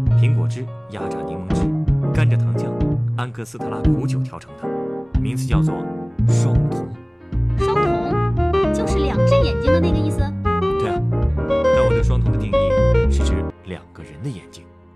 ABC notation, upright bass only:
X:1
M:4/4
L:1/8
Q:"Swing" 1/4=231
K:Eb
V:1 name="Upright bass" clef=bass
B,,3 z4 z | z3 =E, _E,2 ^C,2 | B,,3 z2 D, B,,2 | z4 z E, C,2 |
z6 z C,- | C,2 E, z4 B,,- | B,,2 D, z4 z | B,,,2 D,,2 C,, z B,,,2 |
E,,2 _D,,2 C,,2 B,,,2 | D,,2 F,,2 A,,2 G,,2 | F,,2 E,, z B,,,2 D,,2 | E,,2 (3C,, B,,, G,,, B,,,2 A,,,2 |
G,,,2 B,,,2 _D,,2 E,,2 |]